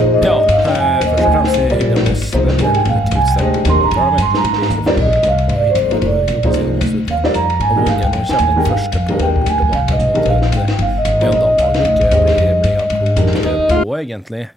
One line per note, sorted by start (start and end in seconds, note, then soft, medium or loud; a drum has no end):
0.00 0.21 A#2 medium
0.00 0.21 F3 medium
0.00 0.21 A#3 medium
0.00 0.21 D#4 medium
0.00 0.22 G#4 medium
0.00 0.21 C5 medium
0.00 0.13 C5 medium
0.14 0.23 D#5 loud
0.22 0.48 G#2 medium
0.22 0.36 G#3 medium
0.22 0.37 D4 medium
0.22 0.37 G4 medium
0.22 0.37 C5 medium
0.22 0.39 D5 medium
0.22 0.37 D#5 medium
0.22 ride medium
0.40 0.49 D#5 medium
0.48 0.73 G2 medium
0.48 0.65 F5 medium
0.48 hi-hat pedal medium
0.48 ride medium
0.58 snare soft
0.65 0.76 G5 medium
0.65 snare soft
0.65 ride soft
0.74 1.00 F2 medium
0.74 ride medium
0.79 0.92 G#5 loud
0.93 1.02 C5 medium
1.01 1.26 D#2 medium
1.01 hi-hat pedal medium
1.01 ride medium
1.05 1.19 D#5 medium
1.17 1.27 F3 medium
1.17 1.27 A#3 medium
1.17 1.27 D#4 medium
1.17 1.27 G#4 medium
1.17 1.27 C5 medium
1.17 ride medium
1.21 1.30 G#5 loud
1.27 1.53 D2 medium
1.32 1.45 G5 medium
1.44 1.52 C5 medium
1.44 snare soft
1.54 1.79 C2 medium
1.54 hi-hat pedal medium
1.54 ride medium
1.70 2.05 G3 medium
1.70 2.05 C4 medium
1.70 2.05 F4 medium
1.70 2.05 A#4 medium
1.70 2.05 D5 medium
1.70 ride soft
1.80 2.06 A#1 medium
1.80 ride medium
1.96 snare medium
1.96 ride soft
2.06 2.21 G#1 medium
2.06 hi-hat pedal soft
2.06 ride medium
2.22 muted upright bass stroke soft
2.22 ride soft
2.32 2.59 C2 medium
2.32 2.58 F3 medium
2.32 2.59 A#3 medium
2.32 2.59 D#4 medium
2.32 2.59 G#4 medium
2.32 2.59 C5 medium
2.32 ride medium
2.48 snare soft
2.59 2.85 G#1 medium
2.59 2.74 D#3 medium
2.59 2.74 G#3 soft
2.59 2.74 D4 medium
2.59 2.74 G4 medium
2.59 2.74 A#4 medium
2.59 hi-hat pedal medium
2.59 ride medium
2.63 2.77 G#5 medium
2.75 2.86 G5 medium
2.75 ride soft
2.85 2.95 A#1 medium
2.85 3.12 F5 medium
2.85 ride medium
2.95 3.03 G#1 medium
3.04 3.12 F1 medium
3.11 3.38 C2 medium
3.11 hi-hat pedal medium
3.11 ride medium
3.16 3.29 G#5 medium
3.28 3.64 G5 medium
3.28 ride soft
3.38 3.64 D2 medium
3.38 3.64 G#3 medium
3.38 3.64 D4 medium
3.38 3.64 G4 medium
3.38 3.65 C5 medium
3.38 3.65 D#5 medium
3.38 ride medium
3.54 ride soft
3.65 3.76 D#2 medium
3.65 3.80 D#3 medium
3.65 3.80 G#3 medium
3.65 3.80 D4 medium
3.65 3.80 G4 medium
3.65 3.80 A#4 medium
3.65 hi-hat pedal medium
3.65 ride medium
3.69 3.83 C6 loud
3.74 3.82 A#1 medium
3.83 3.91 G#1 medium
3.83 3.93 A#5 medium
3.91 4.17 F2 medium
3.91 ride medium
3.96 4.19 G#5 medium
4.18 4.43 G2 medium
4.18 hi-hat pedal soft
4.18 ride medium
4.22 4.35 C6 loud
4.34 4.70 A#5 medium
4.34 snare soft
4.44 4.69 G#2 medium
4.44 ride medium
4.53 snare soft
4.62 snare soft
4.70 4.96 D#2 medium
4.70 hi-hat pedal medium
4.86 4.96 G3 medium
4.86 4.96 C4 medium
4.86 4.96 F4 medium
4.86 4.96 A#4 medium
4.86 4.96 D5 medium
4.86 snare medium
4.97 5.22 A#1 medium
4.97 5.26 D#5 medium
4.97 kick medium
4.97 crash medium
5.13 ride soft
5.23 5.48 C2 medium
5.23 hi-hat pedal medium
5.23 ride medium
5.28 5.53 F5 medium
5.38 ride soft
5.48 5.74 G#1 medium
5.48 ride medium
5.56 5.69 D5 medium
5.70 6.06 C5 medium
5.75 6.01 G1 medium
5.75 hi-hat pedal medium
5.75 ride medium
5.91 6.01 F3 medium
5.91 6.01 A#3 medium
5.91 6.01 D#4 soft
5.91 6.01 G#4 soft
5.91 6.01 C5 medium
5.91 ride soft
6.01 6.27 F1 medium
6.01 ride soft
6.07 6.54 D5 medium
6.28 6.54 A#1 medium
6.28 hi-hat pedal medium
6.28 ride medium
6.43 6.79 F3 medium
6.43 6.79 A#3 medium
6.43 6.80 D#4 medium
6.43 6.80 G#4 medium
6.43 6.80 C5 medium
6.43 kick medium
6.43 ride soft
6.54 6.80 C2 medium
6.54 ride medium
6.81 7.06 D2 medium
6.81 hi-hat pedal medium
6.81 ride medium
7.07 7.33 D#2 medium
7.07 7.36 F5 medium
7.07 ride medium
7.23 7.33 G3 medium
7.23 7.33 C4 medium
7.23 7.33 F4 medium
7.23 7.34 A#4 medium
7.23 7.34 D5 medium
7.23 snare soft
7.33 7.59 F2 medium
7.33 7.62 A#5 medium
7.33 hi-hat pedal soft
7.33 ride medium
7.50 ride soft
7.60 7.86 G#2 medium
7.60 7.88 G#5 medium
7.60 ride soft
7.76 7.86 D#3 medium
7.76 7.86 G#3 medium
7.76 7.86 D4 medium
7.76 7.86 G4 medium
7.76 7.87 A#4 medium
7.86 8.12 G2 medium
7.86 8.04 F5 medium
7.86 snare soft
7.86 hi-hat pedal medium
7.86 ride medium
8.02 8.31 G5 medium
8.02 kick medium
8.02 ride soft
8.13 8.29 F2 medium
8.13 ride medium
8.29 8.57 G#5 medium
8.29 muted upright bass stroke soft
8.29 snare soft
8.39 8.65 D#2 medium
8.39 hi-hat pedal soft
8.39 ride medium
8.56 8.66 D#3 medium
8.56 8.66 G#3 medium
8.56 8.66 D4 medium
8.56 8.66 G4 medium
8.56 8.66 A#4 medium
8.56 8.68 G5 medium
8.65 8.92 G2 medium
8.65 ride medium
8.70 9.07 F5 medium
8.92 9.19 F2 medium
8.92 hi-hat pedal medium
8.92 ride medium
9.08 9.44 D#3 medium
9.08 9.44 G#3 medium
9.08 9.44 D4 medium
9.08 9.44 G4 medium
9.08 9.44 A#4 medium
9.08 ride soft
9.19 9.45 D#2 medium
9.19 9.48 G5 medium
9.19 ride soft
9.36 kick soft
9.46 9.72 D2 medium
9.46 9.75 G#5 medium
9.46 hi-hat pedal medium
9.46 ride medium
9.62 kick soft
9.72 9.98 C2 medium
9.72 9.88 F5 medium
9.72 ride medium
9.88 10.25 D#5 medium
9.88 kick medium
9.88 ride medium
9.99 10.24 B1 medium
9.99 hi-hat pedal medium
10.14 10.24 D#3 medium
10.14 10.24 G#3 medium
10.14 10.24 D4 medium
10.14 10.24 G4 medium
10.14 10.25 A#4 medium
10.14 ride soft
10.25 10.51 A#1 medium
10.25 10.54 F5 medium
10.25 ride soft
10.42 snare soft
10.52 10.77 G#1 medium
10.52 hi-hat pedal medium
10.52 ride medium
10.56 10.79 G5 medium
10.68 snare soft
10.68 ride soft
10.79 11.04 G1 medium
10.79 10.96 F5 medium
10.79 ride medium
10.98 11.30 D#5 medium
11.05 11.30 G#1 medium
11.05 hi-hat pedal medium
11.05 ride medium
11.21 11.31 F3 medium
11.21 11.31 A#3 medium
11.21 11.31 D#4 medium
11.21 11.31 G#4 medium
11.21 11.31 C5 medium
11.21 ride soft
11.31 11.57 A#1 medium
11.31 11.60 D#5 medium
11.31 ride soft
11.58 11.83 C2 medium
11.58 11.76 F5 medium
11.58 hi-hat pedal medium
11.58 ride medium
11.74 snare soft
11.74 ride soft
11.78 13.15 D#5 medium
11.84 11.94 D2 medium
11.84 ride medium
11.93 12.02 A#1 soft
12.01 12.10 G#1 medium
12.01 kick soft
12.01 ride soft
12.11 12.37 D#2 medium
12.11 12.50 D3 medium
12.11 12.50 G#3 medium
12.11 12.51 G4 medium
12.11 12.51 C5 medium
12.11 12.51 D#5 medium
12.11 hi-hat pedal medium
12.11 ride medium
12.27 snare soft
12.27 ride soft
12.37 12.63 F2 medium
12.37 ride medium
12.64 12.89 G2 medium
12.64 hi-hat pedal soft
12.64 ride medium
12.79 ride soft
12.90 13.16 G#2 medium
12.90 ride medium
13.06 ride soft
13.16 13.42 F2 medium
13.16 13.56 D#3 medium
13.16 13.56 G#3 soft
13.16 13.56 D4 soft
13.16 13.56 G4 soft
13.16 13.56 A#4 medium
13.16 hi-hat pedal medium
13.16 ride medium
13.26 snare soft
13.33 snare soft
13.33 ride soft
13.42 13.57 D#2 medium
13.42 13.68 D#4 medium
13.42 ride soft
13.46 13.69 D#5 medium
13.59 muted upright bass stroke soft
13.69 13.84 D2 medium
13.69 13.84 F4 medium
13.69 13.84 F5 medium
13.69 hi-hat pedal soft
13.69 ride medium